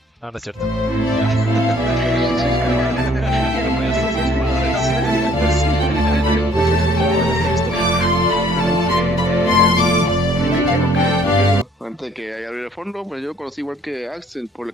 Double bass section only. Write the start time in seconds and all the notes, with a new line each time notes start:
0.57 A1
1.17 A1
1.77 B1
2.36 B1
2.96 C2
3.56 C2
4.16 C2
4.75 C2
5.34 D2
5.94 D2
6.54 E1
7.13 E1
7.72 F1
8.31 F1
8.89 F1
9.48 F1
10.07 F1
10.66 F1
11.27 G1